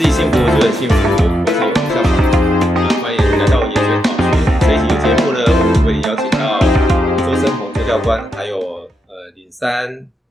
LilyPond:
<<
  \new Staff \with { instrumentName = "Analog polysynth" } { \time 4/4 \key f \lydian \tempo 4 = 105 << { r1 | r1 | r2 r8. <c'' a''>16 <a' f''>16 <e' c''>8 r16 | r2. <ees' c''>16 <g' ees''>16 <f' d''>16 <ees' c''>16 | } \\ { <e' f' a' c''>16 r8 <e' f' a' c''>16 r8 <e' f' a' d''>8 r8 <e' f' a' b'>16 r8 <e' f' a' c''>16 <ees' g' aes' c''>8~ | <ees' g' aes' c''>8 r16 <ees' g' aes' ees''>16 r8 <ees' g' aes' c''>8 r8 <ees' g' aes' c''>16 r8 <ees' g' aes' c''>16 r8 | <e' f' a' c''>16 r8 <e' f' a' c''>16 r8 <e' f' a' c''>8 r4. <ees' g' aes' c''>8~ | <ees' g' aes' c''>8 r16 <ees' g' aes' c''>16 r8 <ees' g' aes' c''>8 r8 <ees' g' aes' c''>16 r4 r16 | } >> }
  \new Staff \with { instrumentName = "Clean electric guitar" } { \time 4/4 \key f \lydian r8 g16 a16 g16 r8 a16 r8 a16 c'16 d'16 r8 ees'16 | f'16 r8 c'16 r8 d'16 ees'16 r16 c'16 d'16 r8. ees'16 c'16 | r8 g16 a16 g16 r8 a16 r8 a16 c'16 d'16 r8 ees'16 | f'16 r8 c'16 r8 d'16 ees'16 r16 c'16 d'16 r8. ees'16 c'16 | }
  \new Staff \with { instrumentName = "Slap bass" } { \clef bass \time 4/4 \key f \lydian d,8 d,8 r8 g,8 f,8 r8 d16 r16 f,16 fis,16 | f,8 f,8 r8 g,8. r16 aes,8 r16 f,16 e,16 ees,16 | d,8 d,8 r8 f,8 d,8 r8 d16 r16 f,16 fis,16 | f,8 f,8 r8 g,8. r16 aes,8 r16 f,16 g,16 fis,16 | }
  \new DrumStaff \with { instrumentName = "Drums" } \drummode { \time 4/4 <hh bd>8 hh8 <hh sn>8 <hho bd>8 <hh bd>8 hh8 <hh sn>8 <hho bd>16 bd16 | <hh bd>8 hh8 <hh sn>8 <hho bd>8 <hh bd>8 hh8 <hh sn>8 <hho bd>16 bd16 | <hh bd>8 hh8 <hh sn>8 <hho bd>8 <hh bd>8 hh8 <hh sn>8 <hho bd>16 bd16 | <hh bd>8 hh8 <hh sn>8 <hho bd>8 <hh bd>8 hh8 <hh sn>8 <hho bd>16 bd16 | }
>>